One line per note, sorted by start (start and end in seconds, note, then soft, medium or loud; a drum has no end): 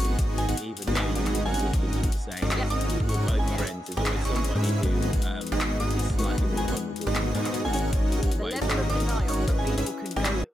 0.00 0.17 G#1 loud
0.00 0.17 B3 medium
0.00 0.17 D#4 medium
0.00 0.17 F#4 medium
0.00 0.17 G#4 medium
0.00 0.17 F#5 medium
0.00 sub drop medium
0.05 closed hi-hat medium
0.19 0.47 G#1 loud
0.19 0.46 B3 medium
0.19 0.46 D#4 medium
0.19 0.46 F#4 medium
0.19 0.46 G#4 medium
0.19 0.46 D#5 loud
0.19 kick loud
0.19 closed hi-hat medium
0.38 0.48 G#5 medium
0.38 closed hi-hat medium
0.49 0.54 G#1 loud
0.49 0.56 B3 loud
0.49 0.56 D#4 medium
0.49 0.56 F#4 medium
0.49 0.56 G#4 medium
0.49 0.56 F#5 loud
0.49 closed hi-hat medium
0.57 closed hi-hat medium
0.77 closed hi-hat medium
0.82 closed hi-hat medium
0.87 1.14 G#1 loud
0.87 1.13 B3 loud
0.87 1.13 D#4 medium
0.87 1.13 F#4 medium
0.87 1.13 G#4 loud
0.87 1.13 D#5 loud
0.96 clap loud
0.96 closed hi-hat medium
1.15 1.43 G#1 loud
1.15 1.43 B3 loud
1.15 1.43 D#4 medium
1.15 1.43 F#4 medium
1.15 1.43 G#4 medium
1.15 1.43 D#5 loud
1.15 closed hi-hat medium
1.26 clap soft
1.26 closed hi-hat medium
1.35 closed hi-hat medium
1.45 1.72 G#1 loud
1.45 1.71 C#4 medium
1.45 1.71 D#4 medium
1.45 1.71 F#4 medium
1.45 1.71 A#4 medium
1.45 1.71 F#5 medium
1.45 1.52 G#5 loud
1.54 1.84 G#5 medium
1.54 open hi-hat medium
1.59 closed hi-hat medium
1.73 2.01 G#1 medium
1.73 2.01 C#4 medium
1.73 2.01 D#4 medium
1.73 2.01 F#4 medium
1.73 2.01 A#4 medium
1.73 2.01 D#5 medium
1.73 2.01 D#5 loud
1.73 kick loud
1.73 closed hi-hat medium
1.93 closed hi-hat medium
2.03 2.09 G#1 loud
2.03 2.11 C#4 loud
2.03 2.11 D#4 medium
2.03 2.11 F#4 medium
2.03 2.11 A#4 medium
2.03 2.11 F#5 loud
2.03 kick loud
2.03 closed hi-hat medium
2.12 closed hi-hat medium
2.32 closed hi-hat medium
2.37 closed hi-hat medium
2.42 2.69 G#1 loud
2.42 2.68 C#4 loud
2.42 2.68 D#4 medium
2.42 2.68 F#4 medium
2.42 2.68 A#4 medium
2.42 2.68 D#5 loud
2.51 clap loud
2.51 closed hi-hat medium
2.70 2.98 G#1 loud
2.70 2.98 C#4 loud
2.70 2.98 D#4 medium
2.70 2.98 F#4 medium
2.70 2.98 A#4 medium
2.70 2.98 D#5 loud
2.70 2.80 D#6 loud
2.70 closed hi-hat medium
2.81 closed hi-hat medium
2.90 closed hi-hat medium
3.00 3.27 G#2 loud
3.00 3.26 C#4 medium
3.00 3.26 D#4 medium
3.00 3.26 F#4 medium
3.00 3.26 A#4 medium
3.00 3.26 F#5 medium
3.00 kick medium
3.09 3.19 C#6 medium
3.09 open hi-hat medium
3.14 closed hi-hat medium
3.28 3.56 G#1 medium
3.28 3.56 C#4 medium
3.28 3.56 E4 medium
3.28 3.56 G#4 medium
3.28 3.56 B4 medium
3.28 3.56 D#5 medium
3.28 kick loud
3.28 closed hi-hat medium
3.39 3.67 G#5 loud
3.48 closed hi-hat medium
3.58 3.64 G#1 loud
3.58 3.65 C#4 loud
3.58 3.65 E4 medium
3.58 3.65 G#4 medium
3.58 3.65 B4 medium
3.58 3.65 E5 loud
3.58 closed hi-hat medium
3.67 closed hi-hat medium
3.86 closed hi-hat soft
3.92 closed hi-hat medium
3.97 4.23 G#1 loud
3.97 4.23 C#4 loud
3.97 4.23 E4 medium
3.97 4.23 G#4 medium
3.97 4.23 B4 medium
3.97 4.23 D#5 loud
3.97 4.05 G#5 medium
4.06 clap loud
4.06 closed hi-hat medium
4.25 4.53 G#1 loud
4.25 4.53 C#4 loud
4.25 4.53 E4 medium
4.25 4.53 G#4 medium
4.25 4.53 B4 medium
4.25 4.53 D#5 loud
4.25 4.32 C#6 medium
4.25 closed hi-hat medium
4.36 4.41 C#6 medium
4.36 clap soft
4.36 closed hi-hat medium
4.44 closed hi-hat medium
4.55 4.81 G#2 loud
4.55 4.81 C#4 medium
4.55 4.81 E4 medium
4.55 4.81 G#4 medium
4.55 4.81 B4 medium
4.55 4.81 E5 medium
4.64 open hi-hat medium
4.69 closed hi-hat medium
4.81 5.11 G#1 medium
4.81 6.16 G#3 medium
4.81 5.11 B3 medium
4.81 6.16 D#4 medium
4.81 5.11 D#4 medium
4.81 5.11 F#4 medium
4.81 6.17 F#4 medium
4.81 5.11 G#4 medium
4.81 5.11 D#5 loud
4.81 kick loud
4.81 closed hi-hat medium
4.85 6.18 B4 loud
5.03 closed hi-hat medium
5.13 5.19 G#1 loud
5.13 5.20 B3 loud
5.13 5.20 D#4 medium
5.13 5.20 F#4 medium
5.13 5.20 G#4 medium
5.13 5.20 F#5 loud
5.13 kick loud
5.13 closed hi-hat medium
5.22 closed hi-hat medium
5.41 closed hi-hat soft
5.47 closed hi-hat medium
5.52 5.78 G#1 loud
5.52 5.78 B3 loud
5.52 5.78 D#4 loud
5.52 5.78 F#4 loud
5.52 5.78 G#4 loud
5.52 5.78 D#5 loud
5.61 clap loud
5.61 closed hi-hat medium
5.80 6.08 G#1 loud
5.80 6.07 B3 loud
5.80 6.07 D#4 medium
5.80 6.07 F#4 medium
5.80 6.07 G#4 medium
5.80 6.07 D#5 loud
5.80 5.90 D#6 medium
5.80 closed hi-hat medium
5.91 closed hi-hat medium
5.99 closed hi-hat medium
6.10 6.36 G#1 loud
6.10 6.36 B3 medium
6.10 6.36 D#4 medium
6.10 6.36 F#4 medium
6.10 6.36 G#4 medium
6.10 6.36 F#5 medium
6.10 kick medium
6.18 6.34 G#3 loud
6.18 6.36 D#4 medium
6.18 6.36 F#4 medium
6.18 6.36 B4 loud
6.18 6.29 C#6 loud
6.18 open hi-hat medium
6.24 closed hi-hat medium
6.36 6.66 G#1 medium
6.36 7.70 G#3 medium
6.36 6.65 B3 medium
6.36 7.71 D#4 medium
6.36 6.65 D#4 medium
6.36 6.65 F#4 medium
6.36 7.72 F#4 medium
6.36 6.65 G#4 medium
6.36 7.72 B4 medium
6.36 6.65 D#5 loud
6.36 6.65 D#5 medium
6.36 kick loud
6.36 closed hi-hat medium
6.57 6.67 G#5 medium
6.57 closed hi-hat medium
6.68 6.73 G#1 loud
6.68 6.75 B3 loud
6.68 6.75 D#4 medium
6.68 6.75 F#4 medium
6.68 6.75 G#4 medium
6.68 6.75 F#5 loud
6.68 closed hi-hat medium
6.77 closed hi-hat medium
6.96 closed hi-hat soft
7.01 closed hi-hat medium
7.07 7.33 G#1 loud
7.07 7.33 B3 loud
7.07 7.33 D#4 loud
7.07 7.33 F#4 medium
7.07 7.33 G#4 loud
7.07 7.33 D#5 loud
7.15 clap loud
7.15 closed hi-hat medium
7.35 7.66 G#2 loud
7.35 7.62 B3 medium
7.35 7.62 D#4 medium
7.35 7.62 F#4 medium
7.35 7.62 G#4 medium
7.35 7.62 D#5 loud
7.35 closed hi-hat medium
7.45 clap soft
7.45 closed hi-hat medium
7.54 closed hi-hat medium
7.65 7.91 G#1 loud
7.65 7.91 C#4 medium
7.65 7.91 D#4 medium
7.65 7.91 F#4 medium
7.65 7.91 A#4 medium
7.65 7.91 F#5 medium
7.65 7.72 G#5 loud
7.73 7.89 D#4 loud
7.73 7.91 F#4 medium
7.73 7.91 C#5 loud
7.73 8.03 G#5 loud
7.73 open hi-hat medium
7.79 closed hi-hat medium
7.91 8.21 G#1 medium
7.91 8.20 C#4 medium
7.91 9.25 D#4 medium
7.91 8.20 D#4 medium
7.91 9.26 F#4 medium
7.91 8.20 F#4 medium
7.91 8.20 A#4 medium
7.91 8.20 D#5 medium
7.91 8.20 D#5 loud
7.91 kick loud
7.91 closed hi-hat medium
7.95 9.27 C#5 loud
8.12 closed hi-hat medium
8.23 8.28 G#1 loud
8.23 8.30 F#4 loud
8.23 8.30 A#4 medium
8.23 8.30 F#5 loud
8.23 kick loud
8.23 closed hi-hat medium
8.31 closed hi-hat medium
8.51 closed hi-hat soft
8.56 closed hi-hat medium
8.61 8.88 G#1 loud
8.61 8.87 C#4 loud
8.61 8.87 D#4 loud
8.61 8.88 F#4 loud
8.61 8.87 A#4 medium
8.61 8.87 D#5 loud
8.61 8.88 D#5 loud
8.70 clap loud
8.70 closed hi-hat medium
8.90 9.17 G#1 loud
8.90 9.17 C#4 medium
8.90 9.17 D#4 medium
8.90 9.17 F#4 medium
8.90 9.17 A#4 medium
8.90 9.17 D#5 loud
8.90 9.00 D#6 medium
8.90 closed hi-hat medium
9.00 closed hi-hat medium
9.09 closed hi-hat medium
9.20 9.46 G#1 loud
9.20 9.46 C#4 medium
9.20 9.46 D#4 medium
9.20 9.46 F#4 medium
9.20 9.46 A#4 medium
9.20 9.46 F#5 medium
9.20 kick medium
9.27 9.45 D#4 loud
9.27 9.46 F#4 medium
9.27 9.46 C#5 loud
9.27 9.38 C#6 medium
9.27 open hi-hat medium
9.34 closed hi-hat medium
9.46 9.76 G#1 loud
9.46 10.44 C#4 medium
9.46 9.75 C#4 medium
9.46 9.75 E4 medium
9.46 10.44 E4 medium
9.46 9.75 G#4 medium
9.46 9.75 B4 medium
9.46 9.75 D#5 loud
9.46 kick loud
9.46 closed hi-hat medium
9.50 10.44 B4 medium
9.58 9.86 G#5 loud
9.67 closed hi-hat medium
9.78 9.83 G#1 loud
9.78 9.85 C#4 loud
9.78 9.85 E4 medium
9.78 9.85 G#4 medium
9.78 9.85 B4 medium
9.78 9.85 E5 loud
9.78 closed hi-hat medium
9.86 closed hi-hat medium
10.06 closed hi-hat soft
10.11 closed hi-hat medium
10.16 10.44 G#1 loud
10.16 10.42 C#4 loud
10.16 10.42 E4 loud
10.16 10.42 G#4 medium
10.16 10.42 B4 medium
10.16 10.42 D#5 loud
10.16 10.25 G#5 loud
10.25 clap loud
10.25 closed hi-hat medium